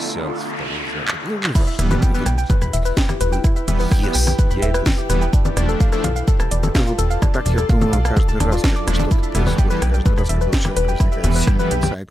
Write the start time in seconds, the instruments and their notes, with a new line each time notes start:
Already playing: analog synth pad D3 A3 F4 A4, noise sweep
1.08 clap
1.44 clap
1.55 ambient pad E4, synth pluck E4, kick, crash, shaker
1.67 synth pluck E5, shaker
1.79 analog synth bass E1, analog polysynth E3 G3 B3, synth pluck E5, cross-stick, closed hi-hat, shaker
1.91 synth pluck B4, low conga, shaker
1.96 ambient pad G4
2.01 ambient pad B4, synth pluck G5, kick, shaker
2.14 analog polysynth E3 G3 B3, synth pluck B4, shaker
2.26 analog synth bass B1, synth pluck G5, cross-stick, closed hi-hat, shaker
2.38 synth pluck G5, ambient pad G5, shaker
2.50 synth pluck B4, kick, low conga, shaker
2.62 analog synth bass E1, synth pluck B5, cross-stick, shaker
2.73 analog synth bass E1, synth pluck E5, closed hi-hat, shaker
2.85 synth pluck B4, shaker
2.97 synth pluck G5, kick, snare, shaker
3.09 synth pluck G4, cross-stick, low conga, shaker
3.21 analog synth bass E1, synth pluck B4, closed hi-hat, shaker
3.33 synth pluck G5, shaker
3.44 synth pluck E4, kick, cross-stick, shaker
3.56 synth pluck E5, shaker
3.68 analog synth bass E1, analog polysynth E3 G3 B3, synth pluck E5, closed hi-hat, low conga, shaker
3.80 synth pluck B4, shaker
3.91 synth pluck G5, kick, cross-stick, shaker
4.03 analog polysynth E3 G3 B3, synth pluck B4, shaker
4.15 analog synth bass B1, synth pluck G5, closed hi-hat, shaker
4.27 synth pluck G5, cross-stick, low conga, shaker
4.39 synth pluck B4, kick, shaker
4.51 analog synth bass E1, synth pluck B5, shaker
4.62 analog synth bass E1, synth pluck E5, closed hi-hat, shaker
4.74 synth pluck B4, cross-stick, shaker
4.86 synth pluck G5, kick, snare, low conga, shaker
4.98 synth pluck G4, shaker
5.10 analog synth bass E1, analog polysynth E3 G3 B3, synth pluck B4, cross-stick, closed hi-hat, shaker
5.22 synth pluck G5, shaker
5.33 synth pluck D4, ambient pad F4, kick, shaker
5.45 synth pluck D5, low conga, shaker
5.57 analog synth bass E1, analog polysynth F3 A3 D4, synth pluck D5, cross-stick, closed hi-hat, shaker
5.64 ambient pad A5
5.68 ambient pad A4, synth pluck A4, shaker
5.75 ambient pad D5
5.80 synth pluck F5, kick, shaker
5.92 analog polysynth F3 A3 D4, synth pluck A4, cross-stick, shaker
6.04 analog synth bass B1, synth pluck F5, closed hi-hat, low conga, shaker
6.16 synth pluck F5, shaker
6.28 synth pluck A4, kick, shaker
6.40 analog synth bass E1, synth pluck A5, cross-stick, shaker
6.51 analog synth bass E1, synth pluck D5, closed hi-hat, shaker
6.63 synth pluck A4, low conga, shaker
6.75 synth pluck F5, kick, cross-stick, snare, shaker
6.87 synth pluck F4, shaker
6.99 analog synth bass E1, synth pluck A4, closed hi-hat, shaker
7.10 synth pluck F5, shaker
7.22 synth pluck D4, kick, cross-stick, low conga, shaker
7.34 synth pluck D5, shaker
7.46 analog synth bass E1, synth pluck D5, closed hi-hat, shaker
7.58 synth pluck A4, cross-stick, shaker
7.69 synth pluck F5, kick, shaker
7.81 synth pluck A4, low conga, shaker
7.93 analog synth bass B1, synth pluck F5, closed hi-hat, shaker
8.05 synth pluck F5, cross-stick, shaker
8.17 synth pluck A4, kick, shaker
8.29 analog synth bass E1, synth pluck A5, shaker
8.40 analog synth bass E1, synth pluck D4, cross-stick, closed hi-hat, low conga, shaker
8.52 synth pluck F4, shaker
8.64 synth pluck D4, kick, snare, shaker
8.76 synth pluck D6, shaker
8.88 analog synth bass E1, analog polysynth F3 A3 D4, synth pluck D4, cross-stick, closed hi-hat, shaker
8.99 synth pluck D4, low conga, shaker
9.11 synth pluck E4, ambient pad G4, kick, shaker
9.18 ambient pad B4
9.23 synth pluck E5, shaker
9.35 analog synth bass E1, analog polysynth E3 G3 B3, synth pluck E5, cross-stick, closed hi-hat, shaker
9.47 synth pluck B4, ambient pad B5, low conga, shaker
9.58 synth pluck G5, kick, shaker
9.70 analog polysynth E3 G3 B3, synth pluck B4, shaker
9.80 analog synth bass B1, ambient pad E5, synth pluck G5, cross-stick, closed hi-hat, shaker
9.94 synth pluck G5, shaker
10.06 synth pluck B4, kick, low conga, shaker
10.18 analog synth bass E1, synth pluck B5, cross-stick, shaker
10.29 analog synth bass E1, synth pluck E5, closed hi-hat, shaker
10.41 synth pluck B4, shaker
10.53 synth pluck G5, kick, snare, shaker
10.65 synth pluck G4, cross-stick, low conga, shaker
10.77 analog synth bass E1, synth pluck B4, closed hi-hat, shaker
10.88 synth pluck G5, shaker
11.00 synth pluck E4, kick, cross-stick, shaker
11.12 synth pluck E5, shaker
11.24 analog synth bass E1, analog polysynth E3 G3 B3, synth pluck E5, closed hi-hat, low conga, shaker
11.36 synth pluck B4, shaker
11.47 synth pluck G5, kick, cross-stick, shaker
11.59 analog polysynth E3 G3 B3, synth pluck B4, shaker
11.71 analog synth bass B1, synth pluck G5, closed hi-hat, shaker
11.83 synth pluck G5, cross-stick, low conga, shaker